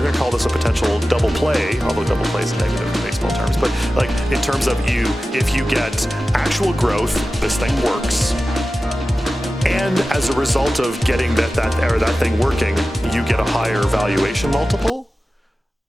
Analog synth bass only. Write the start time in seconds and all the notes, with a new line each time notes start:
Already playing: D#2
0.40 D#2
0.67 D#2
1.19 D#2
1.81 D#2
2.07 F2
2.16 A#1
2.60 A#1
3.21 A#1
3.47 A#1
4.00 A#1
4.62 A#1
4.97 A#1
5.40 G#1
6.02 G#1
6.28 G#1
6.81 G#1
7.42 G#1
8.03 A#1
8.21 C2
8.83 C2
9.09 C2
9.61 C2
10.23 C2
10.58 C2
11.02 D#2
11.63 D#2
11.89 D#2
12.42 D#2
13.04 D#2
13.30 F2
13.39 A#1
13.82 A#1
14.44 A#1
14.70 A#1